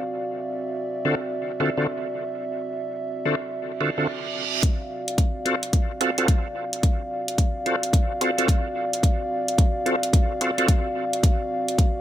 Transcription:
Already playing: analog synth pad C4 F#4 D5 F5
0.22 analog synth pad E5
1.05 tonewheel organ D3 C4 F4 F#4 A4
1.60 tonewheel organ D3 C4 F4 F#4 A4
1.77 tonewheel organ D3 C4 F4 F#4 A4
3.25 tonewheel organ D3 C4 F4 F#4 A4
3.53 reverse cymbal
3.80 tonewheel organ D3 C4 F4 F#4 A4
3.98 tonewheel organ D3 C4 F4 F#4 A4
4.63 analog synth pad C4 F#4 D5 F5, kick, closed hi-hat
5.08 closed hi-hat
5.18 kick, closed hi-hat
5.45 tonewheel organ C4 F4 F#4 A4, closed hi-hat
5.63 closed hi-hat
5.73 kick, closed hi-hat
6.01 tonewheel organ C4 F4 F#4 A4, closed hi-hat
6.18 tonewheel organ C4 F4 F#4 A4, closed hi-hat
6.28 kick, closed hi-hat
6.73 closed hi-hat
6.83 kick, closed hi-hat
7.28 closed hi-hat
7.38 kick, closed hi-hat
7.66 tonewheel organ C4 F4 F#4 A4, closed hi-hat
7.83 closed hi-hat
7.93 kick, closed hi-hat
8.21 tonewheel organ C4 F4 F#4 A4, closed hi-hat
8.38 tonewheel organ C4 F4 F#4 A4, closed hi-hat
8.48 kick, closed hi-hat
8.93 closed hi-hat
9.03 kick, closed hi-hat
9.48 closed hi-hat
9.58 kick, closed hi-hat
9.86 tonewheel organ C4 F4 F#4 A4, closed hi-hat
10.03 closed hi-hat
10.13 kick, closed hi-hat
10.41 tonewheel organ C4 F4 F#4 A4, closed hi-hat
10.58 tonewheel organ C4 F4 F#4 A4, closed hi-hat
10.68 kick, closed hi-hat
11.13 closed hi-hat
11.23 kick, closed hi-hat
11.68 closed hi-hat
11.78 kick, closed hi-hat

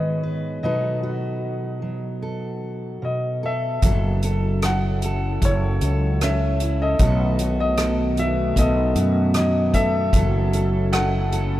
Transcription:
Already playing: steel-string acoustic guitar G#2 D#3 G#3 B3 F#4 B4, upright piano B4 D#5
0.23 steel-string acoustic guitar B4
0.63 steel-string acoustic guitar B2 F#3 D#4 F#4 A4, upright piano B4 D#5
1.03 steel-string acoustic guitar F#4
1.82 steel-string acoustic guitar F#3
2.22 steel-string acoustic guitar A4
3.02 steel-string acoustic guitar B2, upright piano D#5
3.43 steel-string acoustic guitar A4, upright piano A4 E5
3.82 fretless electric bass F#1, analog synth pad F#3 C#4 E4 A4, steel-string acoustic guitar F#3 A4, kick, closed hi-hat
4.22 steel-string acoustic guitar A4, closed hi-hat
4.62 steel-string acoustic guitar A4, upright piano F#5, cross-stick, closed hi-hat
5.02 steel-string acoustic guitar A4, closed hi-hat
5.42 fretless electric bass F#1, steel-string acoustic guitar E4, upright piano A4 C#5, kick, closed hi-hat
5.81 fretless electric bass C#2, steel-string acoustic guitar A4, closed hi-hat
6.21 steel-string acoustic guitar C#4, upright piano E5, cross-stick, closed hi-hat
6.60 steel-string acoustic guitar E4, closed hi-hat
6.82 upright piano A4 D#5
6.99 fretless electric bass B1, steel-string acoustic guitar B2 F#3 B3 F#4 A4, analog synth pad D#3 A3 B3, kick, closed hi-hat
7.39 steel-string acoustic guitar F#4, closed hi-hat
7.60 upright piano D#5
7.77 steel-string acoustic guitar A4, cross-stick, closed hi-hat
8.17 steel-string acoustic guitar F#4, upright piano E5, closed hi-hat
8.56 fretless electric bass B1, steel-string acoustic guitar B3, upright piano A4 D#5, kick, closed hi-hat
8.95 fretless electric bass F#2, steel-string acoustic guitar F#4, closed hi-hat
9.34 steel-string acoustic guitar F#3, upright piano D#5, cross-stick, closed hi-hat
9.74 steel-string acoustic guitar B3, upright piano A4 E5, kick, closed hi-hat
10.13 fretless electric bass F#1, analog synth pad F#3 C#4 E4 A4, steel-string acoustic guitar F#3 A4, kick, closed hi-hat
10.53 steel-string acoustic guitar A4, closed hi-hat
10.93 steel-string acoustic guitar A4, upright piano F#5, cross-stick, closed hi-hat
11.32 steel-string acoustic guitar A4, closed hi-hat

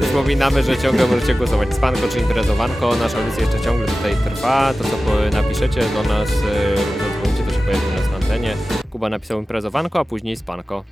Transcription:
Already playing: tonewheel organ B4
0.01 fingered electric bass F#1, reed electric piano D4 F#4 A4 B4, clean electric guitar D4 F#4 A4, snare, closed hi-hat, tambourine
0.26 fingered electric bass D3, tonewheel organ B4, kick, closed hi-hat
0.44 tonewheel organ G#4
0.49 reed electric piano D4 F#4 A4 B4, tonewheel organ A4, kick, closed hi-hat, tambourine
0.62 muted fingered electric bass stroke
0.73 fingered electric bass D2, saxophone section D4 F#4 A4, reed electric piano D4 F#4 A4 B4, closed hi-hat
0.86 snare
0.97 fingered electric bass F#2, reed electric piano D4 F#4 A4 D5, clean electric guitar D4 F#4 A4, saxophone section D4 F#4 A4, snare, closed hi-hat, tambourine
1.21 fingered electric bass D#2, saxophone section D4 F#4 A4, clean electric guitar D4 F#4 A4, kick, closed hi-hat
1.45 fingered electric bass E2, reed electric piano D4 E4 G4 B4, kick, closed hi-hat, tambourine
1.50 tonewheel organ G4
1.71 kick, closed hi-hat
1.83 fingered electric bass E2
1.93 fingered electric bass B1, reed electric piano D4 E4 G4 B4, clean electric guitar D4 G4 B4, snare, closed hi-hat, tambourine
1.99 tonewheel organ B4
2.19 fingered electric bass E3, kick, closed hi-hat
2.43 fingered electric bass E2, reed electric piano D4 E4 G4 B4, kick, closed hi-hat, tambourine
2.47 tonewheel organ C#5
2.55 snare
2.66 fingered electric bass E2, reed electric piano D4 E4 G4 B4, saxophone section D4 E4 G4, closed hi-hat
2.84 tonewheel organ D5
2.91 fingered electric bass D2, clean electric guitar D4 G4 B4, reed electric piano D4 E4 G4 B4, saxophone section D4 E4 G4, snare, closed hi-hat, tambourine
3.15 fingered electric bass G#1, saxophone section D4 E4 G4, tonewheel organ C#5, closed hi-hat
3.33 tonewheel organ C5
3.39 fingered electric bass A1, reed electric piano C#4 E4 G4 A4, tonewheel organ C#5, kick, closed hi-hat, tambourine
3.64 kick, closed hi-hat
3.76 fingered electric bass A1
3.87 fingered electric bass E2, clean electric guitar C#4 G4 A4, reed electric piano C#4 E4 G4 A4, tonewheel organ E5, snare, closed hi-hat, tambourine
4.12 fingered electric bass A2, kick, closed hi-hat
4.35 reed electric piano C#4 E4 G4 A4, closed hi-hat, tambourine
4.47 muted fingered electric bass stroke, snare
4.59 fingered electric bass A1, reed electric piano C#4 E4 G4 A4, saxophone section C#4 E4 G4, closed hi-hat
4.83 clean electric guitar C#4 G4 A4, saxophone section C#4 E4 G4, reed electric piano C#4 E4 G4 A4, snare, closed hi-hat, tambourine
4.96 fingered electric bass C#2
5.07 fingered electric bass C#2, clean electric guitar C#4 G4 A4, saxophone section C#4 E4 G4, kick, closed hi-hat
5.32 fingered electric bass D2, reed electric piano C#4 D4 F#4 A4, tonewheel organ C#5, kick, closed hi-hat, tambourine
5.57 tonewheel organ A4, kick, closed hi-hat
5.68 fingered electric bass D2
5.80 fingered electric bass A1, clean electric guitar C#4 F#4 A4, reed electric piano C#4 D4 F#4 A4, snare, closed hi-hat, tambourine
6.05 fingered electric bass D3, tonewheel organ B4, kick, closed hi-hat
6.28 fingered electric bass D2, reed electric piano C#4 D4 F#4 A4, kick, closed hi-hat, tambourine
6.41 snare
6.52 fingered electric bass D2, saxophone section F#3 D4 F#4, reed electric piano C#4 D4 F#4 A4, tonewheel organ A4, closed hi-hat
6.76 saxophone section F#3 D4 F#4, clean electric guitar C#4 F#4 A4, reed electric piano C#4 D4 F#4 B4, snare, closed hi-hat, tambourine
6.99 fingered electric bass A1, saxophone section D4 F#4 A4, tonewheel organ G4, closed hi-hat
7.24 fingered electric bass G1, reed electric piano B3 D4 F#4 G4, tonewheel organ A4, kick, closed hi-hat, tambourine
7.49 tonewheel organ B4, kick, closed hi-hat
7.61 fingered electric bass G1
7.73 fingered electric bass D2, reed electric piano B3 D4 F#4 A4, clean electric guitar D4 F#4 B4, snare, closed hi-hat, tambourine
7.97 fingered electric bass G2, tonewheel organ B4, kick, closed hi-hat
8.21 reed electric piano B3 D4 F#4 G4, tonewheel organ A4, kick, closed hi-hat, tambourine
8.34 muted fingered electric bass stroke
8.45 fingered electric bass G1, reed electric piano B3 D4 F#4 G4, saxophone section B3 D4 F#4, closed hi-hat
8.59 closed hi-hat
8.69 fingered electric bass B1, saxophone section B3 D4 F#4, reed electric piano B3 D4 F#4 G4, clean electric guitar D4 F#4 B4, snare, closed hi-hat, tambourine

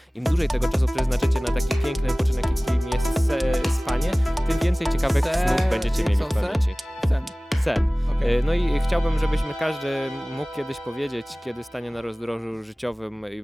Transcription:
0.26 synth pluck E4, string section E4, synth texture G4, kick, cabasa, low woodblock
0.39 sub bass E1, cabasa
0.50 sub bass E1, closed hi-hat, cowbell
0.62 synth pluck E4, cabasa
0.74 kick, cabasa
0.87 synth pluck E4, cabasa
0.96 sub bass E1, string section B4, closed hi-hat, cowbell, low woodblock
1.12 cabasa
1.23 synth pluck E4, kalimba G4, kick, cabasa
1.35 cowbell, cabasa
1.47 sub bass E1, synth pluck E4, closed hi-hat
1.60 cabasa
1.71 kalimba G4, finger snap, kick, cabasa, low woodblock
1.84 synth pluck E4, kalimba G4, string section G5, cowbell, cabasa
1.95 sub bass E1, closed hi-hat
2.08 synth pluck E4, cabasa
2.19 kick, cabasa
2.32 sub bass E1, cabasa
2.44 sub bass E1, synth pluck E4, kick, closed hi-hat, cowbell, low woodblock
2.56 cabasa
2.67 synth pluck E4, kick, cowbell, cabasa
2.81 cabasa
2.92 sub bass E1, closed hi-hat, cowbell
3.05 synth pluck E4, kalimba E4, cabasa
3.16 kick, cabasa, low woodblock
3.29 synth pluck E4, cabasa
3.40 sub bass E1, closed hi-hat
3.54 cowbell, cabasa
3.64 synth pluck E4, finger snap, kick, cabasa
3.78 cabasa
3.89 sub bass E1, synth pluck E4, closed hi-hat, low woodblock
4.01 cabasa
4.13 kick, cabasa
4.25 sub bass E1, synth pluck E4, cabasa
4.37 sub bass E1, closed hi-hat, cowbell
4.50 synth pluck E4, cabasa
4.61 kick, cabasa, low woodblock
4.74 cabasa
4.85 sub bass E1, synth pluck E4, closed hi-hat, cowbell
4.99 cabasa
5.09 synth pluck E4, kick, cabasa
5.23 cowbell, cabasa
5.34 sub bass E1, closed hi-hat, low woodblock
5.41 string section A5
5.47 synth pluck E4, cabasa
5.58 finger snap, kick, cabasa
5.71 synth pluck E4, cabasa
5.82 sub bass E1, closed hi-hat
5.95 cabasa
6.06 kick
6.31 kick, closed hi-hat
6.55 kick
6.79 closed hi-hat
7.03 kick
7.27 closed hi-hat
7.52 finger snap, kick
7.76 sub bass E1, synth pluck E4, string section E4, kick
7.84 string section B4
8.15 string section G5

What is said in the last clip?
im dłużej tego czasu przeznaczycie na taki piękny wypoczynek, jakim jest se, spanie, tym więcej ciekawych Se- snów będziecie mieli w pamięci. Sen. Sen. Okej. E, No i chciałbym, żebyśmy każdy mógł kiedyś powiedzieć, kiedy stanie na rozdrożu życiowym i